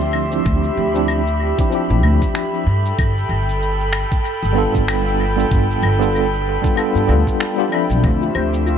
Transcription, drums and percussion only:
0.00 shaker
0.13 claves
0.32 shaker
0.46 kick, shaker
0.64 shaker
0.95 shaker
1.08 claves, shaker
1.27 shaker
1.59 kick, shaker
1.72 shaker
1.91 shaker
2.03 claves
2.22 kick, shaker
2.35 finger snap, shaker
2.54 shaker
2.86 shaker
2.99 kick, claves, shaker
3.18 shaker
3.49 shaker
3.62 shaker
3.80 shaker
3.93 finger snap, claves
4.12 kick, shaker
4.26 shaker
4.44 shaker
4.75 kick, shaker
4.88 finger snap, claves, shaker
5.08 shaker
5.39 shaker
5.51 kick, shaker
5.71 shaker
5.83 claves
6.02 shaker
6.16 shaker
6.34 shaker
6.64 kick, shaker
6.77 claves, shaker
6.96 shaker
7.27 kick, shaker
7.40 finger snap, shaker
7.60 shaker
7.72 claves
7.91 shaker
8.04 kick, shaker
8.22 shaker
8.35 claves
8.54 shaker
8.67 shaker

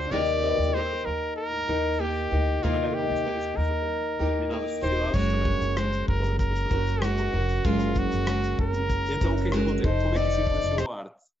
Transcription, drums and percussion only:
5.14 kick, shaker
5.29 shaker
5.45 kick
5.62 shaker
5.77 cross-stick, shaker
5.93 shaker
6.08 kick
6.24 shaker
6.39 kick, shaker
6.56 shaker
6.71 kick, shaker
6.87 shaker
7.02 cross-stick, shaker
7.18 shaker
7.49 shaker
7.64 kick, shaker
7.79 shaker
7.95 kick, shaker
8.12 shaker
8.27 cross-stick, shaker
8.43 shaker
8.59 kick
8.74 shaker
8.90 kick, shaker
9.06 shaker
9.21 kick, shaker
9.37 shaker
9.52 cross-stick, shaker
9.68 shaker
9.84 kick, cross-stick
10.00 shaker
10.16 shaker
10.31 shaker
10.47 kick
10.63 shaker
10.78 cross-stick, shaker

